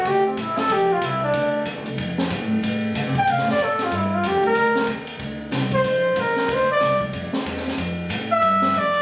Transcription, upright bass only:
X:1
M:4/4
L:1/8
Q:"Swing" 1/4=186
K:Dm
V:1 name="Upright bass" clef=bass
D,,2 A,,,2 B,,,2 C,,2 | D,,2 (3E,, D,, C,, F,,2 (3B,, A,, F,, | A,,2 (3D, C, A,, (3C, A,, F,, A,,2 | G,,2 (3F,, D,, B,,, D,,2 _E,,2 |
D,,2 C,,2 B,,,2 B,,,2 | D,, z C,,2 F,, z E,,2 | F,,2 A,,2 G,,2 F,,2 |]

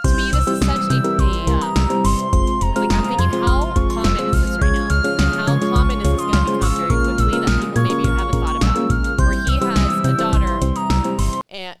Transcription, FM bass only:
X:1
M:4/4
L:1/16
Q:1/4=105
K:Cphr
V:1 name="FM bass" clef=bass
C,, z C,, z C,, z C, z C,, z C,, z C,, z G,,, z | F,,, z F,,, z F,,, z F,, z F,,, z F,,, z F,,, z C,, z | D,, z D,, z D,, z D, z D,, z D,, z D,, z A,,, z | B,,, z B,,, z B,,, z B,, z B,,, z B,,, z B,,, z B,,, z |
C,, z C,, z C,, z C, z C,, z C,, z C,, z G,,, z |]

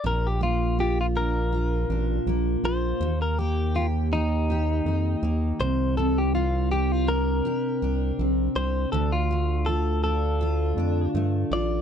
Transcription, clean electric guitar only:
X:1
M:4/4
L:1/16
Q:"Swing 16ths" 1/4=81
K:Bb
V:1 name="Clean electric guitar"
B G F2 G F B8 c2- | c B G2 F2 E8 c2 | A G F2 G F B8 c2 | A F3 A2 A6 z2 d2 |]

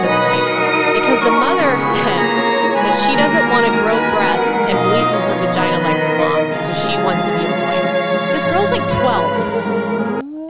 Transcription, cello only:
X:1
M:4/4
L:1/16
Q:1/4=73
K:C#mix
V:1 name="Cello" clef=bass
D6 C2 B,3 A,3 G,2 | A,3 G,3 F,2 E,4 D,4 | E,12- E,2 z2 |]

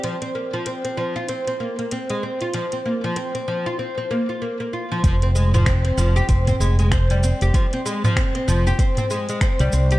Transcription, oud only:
X:1
M:4/4
L:1/16
Q:"Swing 16ths" 1/4=96
K:Fm
V:1 name="Oud"
F, C B, F, C C F, F C C B, B, C A, C F | F, C B, F, C C F, F C C B, F B, B, F F, | F, C A, F, C C F, G C C A, A, C G, C G | F, C A, F, C C F, G C C A, A, C G, C G |]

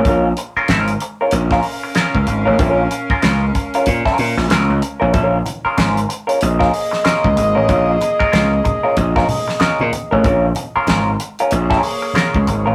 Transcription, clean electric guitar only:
X:1
M:4/4
L:1/16
Q:"Swing 16ths" 1/4=94
K:Bbm
V:1 name="Clean electric guitar"
[A,DFB] z2 [A,DFB] [A,DFB] z2 [A,DFB] z [A,DFB] z2 [A,DFB] z2 [A,DFB] | [A,DFB] z2 [A,DFB] [A,DFB] z2 [A,DFB] z [A,DFB] z2 [A,DFB] z2 [A,DFB] | [A,DFB] z2 [A,DFB] [A,DFB] z2 [A,DFB] z [A,DFB] z2 [A,DFB] z2 [A,DFB] | [A,DFB] z2 [A,DFB] [A,DFB] z2 [A,DFB] z [A,DFB] z2 [A,DFB] z2 [A,DFB] |
[A,DFB] z2 [A,DFB] [A,DFB] z2 [A,DFB] z [A,DFB] z2 [A,DFB] z2 [A,DFB] |]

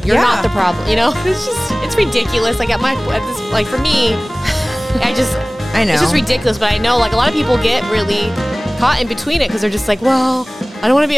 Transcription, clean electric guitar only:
X:1
M:4/4
L:1/16
Q:1/4=108
K:Fdor
V:1 name="Clean electric guitar"
z [EAc] z2 [EAd] z [EAc] z [EAc] z2 [EAd] z [EAc] z2 | [EAc]2 z4 [EAc] z3 [EAc] z2 [EAc] z2 | z [EAc] z2 [EAd] z [EAc] z [EAc] z2 [EAd] z [EAc] z2 | [EAc]2 z4 [EAc] z3 [EAc] z2 [EAc] z2 |
z [EAc] z2 [EAd] z [EAc] z [EAc] z2 [EAd] z [EAc] z2 |]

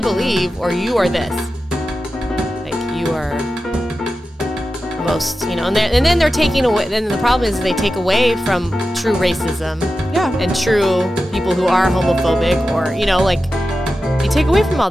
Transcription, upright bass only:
X:1
M:4/4
L:1/8
Q:1/4=178
K:Gm
V:1 name="Upright bass" clef=bass
G,,,3 D,,3 D,,2- | D,,3 A,,,2 A,,, G,,,2- | G,,,3 D,,3 D,,2- | D,,3 A,,,3 G,,,2- |
G,,,3 D,,3 D,,2- | D,,3 A,,,2 A,,, G,,,2- | G,,,3 G,,3 D,,2- | D,,3 ^F,,2 F,, G,,2- |
G,,3 D,,3 C,,2- | C,,3 ^G,,,2 ^F,,, =F,,,2- | F,,,3 C,,3 D,,2 |]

